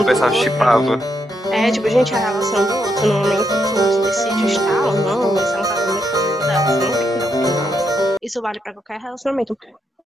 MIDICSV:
0, 0, Header, 1, 2, 480
1, 0, Start_track
1, 0, Key_signature, -2, "minor"
1, 0, Tempo, 579151
1, 346, Time_signature, 6, 3, 24, 8
1, 1306, Tempo, 549954
1, 2746, Tempo, 528169
1, 7242, End_track
2, 0, Start_track
2, 0, Title_t, "Harpsichord"
2, 0, Program_c, 0, 6
2, 0, Note_on_c, 0, 67, 50
2, 109, Note_on_c, 0, 51, 35
2, 111, Note_off_c, 0, 67, 0
2, 120, Note_on_c, 0, 65, 59
2, 232, Note_off_c, 0, 65, 0
2, 236, Note_on_c, 0, 67, 54
2, 281, Note_off_c, 0, 51, 0
2, 335, Note_on_c, 0, 50, 46
2, 342, Note_on_c, 0, 69, 58
2, 351, Note_off_c, 0, 67, 0
2, 514, Note_off_c, 0, 50, 0
2, 584, Note_on_c, 0, 48, 42
2, 760, Note_off_c, 0, 48, 0
2, 831, Note_on_c, 0, 50, 36
2, 959, Note_off_c, 0, 69, 0
2, 1003, Note_off_c, 0, 50, 0
2, 1074, Note_on_c, 0, 54, 39
2, 1184, Note_off_c, 0, 54, 0
2, 1192, Note_on_c, 0, 55, 37
2, 1295, Note_on_c, 0, 57, 37
2, 1302, Note_off_c, 0, 55, 0
2, 1418, Note_off_c, 0, 57, 0
2, 1423, Note_on_c, 0, 54, 35
2, 1545, Note_off_c, 0, 54, 0
2, 1545, Note_on_c, 0, 50, 39
2, 1666, Note_off_c, 0, 50, 0
2, 1668, Note_on_c, 0, 51, 35
2, 1784, Note_on_c, 0, 55, 56
2, 1786, Note_off_c, 0, 51, 0
2, 1793, Note_on_c, 0, 70, 74
2, 1803, Note_on_c, 0, 67, 59
2, 2020, Note_off_c, 0, 67, 0
2, 2032, Note_off_c, 0, 70, 0
2, 2034, Note_on_c, 0, 72, 83
2, 2039, Note_on_c, 0, 69, 61
2, 2147, Note_off_c, 0, 69, 0
2, 2153, Note_off_c, 0, 72, 0
2, 2162, Note_on_c, 0, 70, 70
2, 2165, Note_on_c, 0, 67, 53
2, 2271, Note_off_c, 0, 67, 0
2, 2272, Note_on_c, 0, 69, 73
2, 2277, Note_off_c, 0, 70, 0
2, 2281, Note_on_c, 0, 65, 53
2, 2302, Note_off_c, 0, 55, 0
2, 2388, Note_off_c, 0, 65, 0
2, 2391, Note_off_c, 0, 69, 0
2, 2405, Note_on_c, 0, 70, 76
2, 2423, Note_on_c, 0, 67, 56
2, 2512, Note_on_c, 0, 50, 50
2, 2517, Note_off_c, 0, 70, 0
2, 2519, Note_off_c, 0, 67, 0
2, 2519, Note_on_c, 0, 72, 76
2, 2529, Note_on_c, 0, 69, 55
2, 2681, Note_off_c, 0, 50, 0
2, 2715, Note_off_c, 0, 72, 0
2, 2739, Note_off_c, 0, 69, 0
2, 2752, Note_on_c, 0, 54, 49
2, 2754, Note_on_c, 0, 74, 70
2, 2761, Note_on_c, 0, 70, 57
2, 2867, Note_off_c, 0, 70, 0
2, 2871, Note_off_c, 0, 74, 0
2, 2883, Note_on_c, 0, 75, 64
2, 2901, Note_on_c, 0, 72, 52
2, 2924, Note_off_c, 0, 54, 0
2, 2987, Note_on_c, 0, 57, 44
2, 2989, Note_on_c, 0, 74, 70
2, 2996, Note_off_c, 0, 75, 0
2, 2998, Note_off_c, 0, 72, 0
2, 2998, Note_on_c, 0, 70, 59
2, 3106, Note_off_c, 0, 70, 0
2, 3110, Note_off_c, 0, 74, 0
2, 3116, Note_on_c, 0, 72, 81
2, 3130, Note_on_c, 0, 69, 57
2, 3162, Note_off_c, 0, 57, 0
2, 3223, Note_on_c, 0, 55, 58
2, 3231, Note_on_c, 0, 70, 76
2, 3234, Note_off_c, 0, 69, 0
2, 3235, Note_off_c, 0, 72, 0
2, 3240, Note_on_c, 0, 67, 61
2, 3462, Note_off_c, 0, 67, 0
2, 3474, Note_off_c, 0, 70, 0
2, 3475, Note_on_c, 0, 74, 87
2, 3488, Note_off_c, 0, 55, 0
2, 3489, Note_on_c, 0, 70, 65
2, 3601, Note_on_c, 0, 58, 55
2, 3680, Note_off_c, 0, 74, 0
2, 3707, Note_off_c, 0, 70, 0
2, 3713, Note_off_c, 0, 58, 0
2, 3717, Note_on_c, 0, 57, 44
2, 3722, Note_on_c, 0, 69, 76
2, 3734, Note_on_c, 0, 65, 52
2, 3831, Note_off_c, 0, 57, 0
2, 3837, Note_on_c, 0, 55, 54
2, 3925, Note_off_c, 0, 69, 0
2, 3950, Note_off_c, 0, 65, 0
2, 3950, Note_on_c, 0, 53, 53
2, 3951, Note_off_c, 0, 55, 0
2, 3953, Note_on_c, 0, 70, 66
2, 3968, Note_on_c, 0, 67, 56
2, 4067, Note_on_c, 0, 51, 47
2, 4068, Note_off_c, 0, 53, 0
2, 4188, Note_off_c, 0, 51, 0
2, 4199, Note_on_c, 0, 50, 51
2, 4314, Note_off_c, 0, 50, 0
2, 4314, Note_on_c, 0, 51, 46
2, 4432, Note_off_c, 0, 51, 0
2, 4432, Note_on_c, 0, 53, 52
2, 4550, Note_off_c, 0, 53, 0
2, 4554, Note_on_c, 0, 55, 57
2, 4569, Note_off_c, 0, 70, 0
2, 4649, Note_off_c, 0, 67, 0
2, 4671, Note_off_c, 0, 55, 0
2, 4679, Note_on_c, 0, 53, 55
2, 4688, Note_on_c, 0, 74, 88
2, 4701, Note_on_c, 0, 70, 59
2, 4887, Note_off_c, 0, 74, 0
2, 4913, Note_off_c, 0, 70, 0
2, 4934, Note_on_c, 0, 75, 93
2, 4944, Note_on_c, 0, 72, 66
2, 5043, Note_off_c, 0, 72, 0
2, 5045, Note_off_c, 0, 75, 0
2, 5047, Note_on_c, 0, 74, 85
2, 5053, Note_on_c, 0, 70, 64
2, 5156, Note_on_c, 0, 72, 78
2, 5157, Note_off_c, 0, 70, 0
2, 5162, Note_off_c, 0, 74, 0
2, 5177, Note_on_c, 0, 69, 59
2, 5196, Note_off_c, 0, 53, 0
2, 5277, Note_off_c, 0, 72, 0
2, 5277, Note_on_c, 0, 74, 78
2, 5279, Note_off_c, 0, 69, 0
2, 5291, Note_on_c, 0, 70, 61
2, 5385, Note_on_c, 0, 51, 59
2, 5395, Note_on_c, 0, 75, 94
2, 5396, Note_off_c, 0, 70, 0
2, 5397, Note_off_c, 0, 74, 0
2, 5403, Note_on_c, 0, 72, 65
2, 5563, Note_off_c, 0, 51, 0
2, 5624, Note_off_c, 0, 72, 0
2, 5632, Note_on_c, 0, 50, 57
2, 5636, Note_off_c, 0, 75, 0
2, 5639, Note_on_c, 0, 77, 82
2, 5654, Note_on_c, 0, 74, 64
2, 5758, Note_off_c, 0, 74, 0
2, 5758, Note_off_c, 0, 77, 0
2, 5759, Note_on_c, 0, 79, 79
2, 5768, Note_on_c, 0, 75, 53
2, 5807, Note_off_c, 0, 50, 0
2, 5861, Note_on_c, 0, 48, 55
2, 5870, Note_on_c, 0, 77, 86
2, 5875, Note_off_c, 0, 75, 0
2, 5878, Note_off_c, 0, 79, 0
2, 5882, Note_on_c, 0, 74, 62
2, 5991, Note_off_c, 0, 74, 0
2, 5993, Note_off_c, 0, 77, 0
2, 5995, Note_on_c, 0, 75, 93
2, 6005, Note_on_c, 0, 72, 66
2, 6039, Note_off_c, 0, 48, 0
2, 6105, Note_on_c, 0, 46, 60
2, 6109, Note_on_c, 0, 74, 83
2, 6112, Note_off_c, 0, 72, 0
2, 6115, Note_off_c, 0, 75, 0
2, 6115, Note_on_c, 0, 70, 67
2, 6313, Note_off_c, 0, 74, 0
2, 6336, Note_off_c, 0, 70, 0
2, 6356, Note_on_c, 0, 77, 104
2, 6364, Note_on_c, 0, 74, 70
2, 6365, Note_off_c, 0, 46, 0
2, 6459, Note_on_c, 0, 48, 59
2, 6556, Note_off_c, 0, 77, 0
2, 6572, Note_on_c, 0, 50, 58
2, 6576, Note_on_c, 0, 72, 86
2, 6578, Note_off_c, 0, 48, 0
2, 6580, Note_off_c, 0, 74, 0
2, 6589, Note_on_c, 0, 69, 63
2, 6688, Note_on_c, 0, 51, 57
2, 6694, Note_off_c, 0, 50, 0
2, 6810, Note_off_c, 0, 69, 0
2, 6811, Note_off_c, 0, 51, 0
2, 6821, Note_off_c, 0, 72, 0
2, 6824, Note_on_c, 0, 53, 62
2, 6833, Note_on_c, 0, 74, 73
2, 6888, Note_on_c, 0, 72, 68
2, 6892, Note_off_c, 0, 74, 0
2, 6951, Note_off_c, 0, 72, 0
2, 6961, Note_on_c, 0, 74, 68
2, 6975, Note_on_c, 0, 70, 51
2, 6997, Note_off_c, 0, 53, 0
2, 7063, Note_on_c, 0, 55, 56
2, 7238, Note_off_c, 0, 55, 0
2, 7242, Note_off_c, 0, 70, 0
2, 7242, Note_off_c, 0, 74, 0
2, 7242, End_track
0, 0, End_of_file